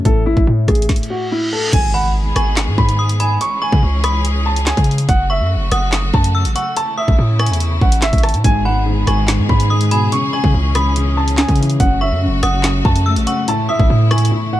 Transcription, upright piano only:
0.05 0.21 A4 medium
0.26 0.42 E4 medium
0.68 0.84 G#4 medium
1.10 1.26 F#4 medium
1.32 1.47 E4 medium
1.53 1.68 A4 medium
1.73 1.89 G#5 loud
1.94 2.10 F#5 medium
2.35 2.52 G#5 medium
2.78 3.17 B5 medium
3.20 3.36 G#5 medium
3.41 3.57 C#6 loud
3.62 3.78 G#5 medium
4.04 4.20 B5 medium
4.46 4.62 A5 medium
4.67 4.83 G#5 medium
5.09 5.25 F#5 loud
5.30 5.46 E5 medium
5.72 5.88 F#5 medium
6.14 6.53 A5 medium
6.55 6.71 F#5 medium
6.77 6.93 A5 loud
6.98 7.13 E5 medium
7.40 7.55 G#5 medium
7.82 7.97 F#5 medium
8.03 8.19 E5 medium
8.24 8.39 A5 medium
8.44 8.60 G#5 medium
8.65 8.81 F#5 medium
9.06 9.23 G#5 medium
9.49 9.89 B5 medium
9.91 10.07 G#5 medium
10.12 10.28 C#6 loud
10.33 10.49 G#5 medium
10.75 10.91 B5 medium
11.17 11.33 A5 medium
11.38 11.54 G#5 medium
11.80 11.96 F#5 medium
12.01 12.17 E5 medium
12.43 12.59 F#5 medium
12.85 13.24 A5 medium
13.27 13.43 F#5 medium
13.48 13.64 A5 medium
13.69 13.85 E5 medium
14.11 14.27 G#5 medium
14.53 14.59 F#5 medium

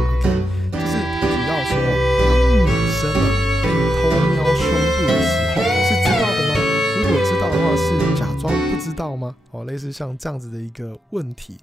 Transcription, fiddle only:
0.00 0.20 B4 medium
0.75 1.73 G4 medium
1.72 2.67 B4 loud
2.67 3.65 C#5 medium
3.64 4.44 B4 loud
4.44 4.59 B4 medium
4.60 5.10 C5 loud
5.09 5.56 E5 loud
5.56 6.08 F#5 loud
6.06 6.56 D#5 loud
6.55 7.04 C#5 loud
7.03 7.50 B4 medium
7.51 8.27 B4 medium
8.48 8.77 F#4 medium

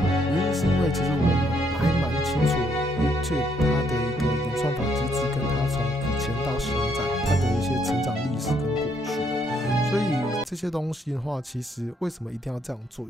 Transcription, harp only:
0.00 1.24 F#2 medium
0.00 0.91 C#4 soft
0.32 1.24 F#3 soft
0.62 1.24 A4 soft
0.92 2.09 C#4 soft
1.21 2.42 E2 medium
1.51 2.42 G#3 soft
1.80 2.42 G#4 soft
2.10 2.42 C#4 soft
2.40 3.58 D3 medium
2.70 3.88 B3 soft
3.00 4.18 F#4 soft
3.30 4.49 B4 soft
3.59 4.83 D3 soft
3.89 4.83 B3 soft
4.19 4.83 F#4 soft
4.50 4.83 B4 soft
4.80 7.28 C#3 soft
5.12 6.33 C#4 soft
5.43 6.64 F4 soft
5.74 6.94 G#4 soft
6.04 7.29 F3 soft
6.35 7.16 C#4 soft
6.65 7.29 F4 soft
6.96 7.28 G#4 soft
7.08 8.40 F#2 soft
7.13 9.62 F#3 soft
7.17 8.44 C#4 soft
7.22 8.41 A4 soft
8.29 9.60 D3 soft
8.33 9.63 A3 soft
8.38 9.57 D4 soft
8.42 9.67 A4 soft
9.49 10.44 B2 soft
9.53 10.44 G#3 soft
9.58 10.44 D4 soft
9.62 10.44 D5 soft

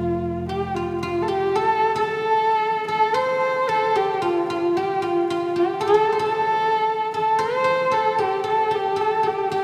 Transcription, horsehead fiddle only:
0.00 0.48 F4 medium
0.49 0.76 G4 medium
0.75 1.01 F4 medium
1.02 1.24 F4 medium
1.23 1.30 A4 medium
1.28 1.57 G4 medium
1.56 1.96 A4 loud
1.97 2.86 A4 loud
2.87 3.17 A4 loud
3.15 3.70 C5 loud
3.69 3.98 A4 loud
3.96 4.22 G4 medium
4.24 4.48 F4 medium
4.49 4.78 F4 medium
4.77 5.05 G4 medium
5.04 5.29 F4 medium
5.30 5.60 F4 medium
5.59 5.82 G4 medium
5.83 6.19 A4 loud
6.23 7.11 A4 loud
7.15 7.41 A4 medium
7.40 7.95 C5 loud
7.94 8.21 A4 medium
8.20 8.46 G4 medium
8.47 8.76 A4 medium
8.75 9.03 G4 medium
9.01 9.29 A4 medium
9.27 9.52 G4 medium
9.53 9.63 G4 medium

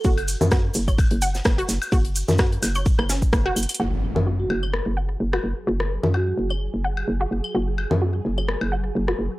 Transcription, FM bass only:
0.05 0.36 F#1 loud
0.41 0.71 F#2 loud
0.75 1.06 F#1 medium
1.11 1.41 F#1 medium
1.45 1.64 F#1 medium
1.69 1.78 F#1 medium
1.92 2.23 F#1 loud
2.28 2.58 F#2 loud
2.62 2.94 F#1 medium
2.99 3.29 F#1 medium
3.33 3.51 F#1 medium
3.56 3.66 F#1 medium
3.80 4.11 F#1 medium
4.16 4.46 F#2 medium
4.50 4.81 F#1 medium
4.86 5.16 F#1 medium
5.20 5.39 F#1 medium
5.44 5.53 F#1 medium
5.67 5.98 F#1 medium
6.03 6.33 F#2 loud
6.38 6.69 F#1 medium
6.74 7.04 F#1 medium
7.08 7.26 F#1 medium
7.31 7.41 F#1 medium
7.55 7.86 F#1 medium
7.91 8.21 F#2 loud
8.25 8.56 F#1 medium
8.61 8.91 F#1 medium
8.95 9.14 F#1 medium
9.19 9.29 F#1 medium

